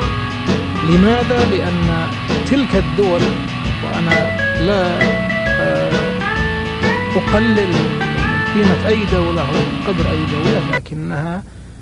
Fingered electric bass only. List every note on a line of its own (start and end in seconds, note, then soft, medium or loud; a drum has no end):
0.01 0.45 G#2 medium
0.46 0.90 F#2 medium
0.92 1.36 E2 medium
1.37 1.81 F#2 medium
1.83 2.27 G#2 medium
2.27 2.54 E2 medium
2.73 3.17 C#2 medium
3.18 3.62 B1 medium
3.64 4.08 A1 medium
4.09 4.53 G1 medium
4.55 4.98 A1 medium
5.00 5.44 B1 medium
5.46 5.89 C#2 medium
5.90 6.34 D2 medium
6.36 6.80 E2 medium
6.81 7.25 G2 medium
7.27 7.70 A2 medium
7.71 7.98 B2 medium
8.00 muted fingered electric bass stroke soft
8.17 8.44 G2 medium
8.46 muted fingered electric bass stroke soft
8.62 9.06 F#2 medium
9.08 9.51 E2 medium
9.53 9.97 D2 medium
9.98 10.42 F#2 medium
10.43 10.78 C#2 medium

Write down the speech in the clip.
لماذا؟ لأن تلك الدول وأنا لا آه، أقلل من من من قيمة أي دولة ومن قدر أي دولة لكنها